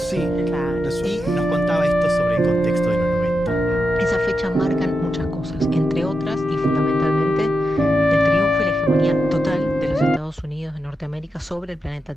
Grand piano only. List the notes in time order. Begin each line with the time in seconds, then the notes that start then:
Already playing: A#1
0.16 F3 D4 F4
1.27 F3 D4 F4
2.37 F3 D4 F4
3.47 A#1
4.55 D#3 C4 G4
5.60 D#3 C4 G4
6.64 D#3 C4 G4
7.77 A1
8.87 D#3 C4 F4
10.00 D#3 C4 F4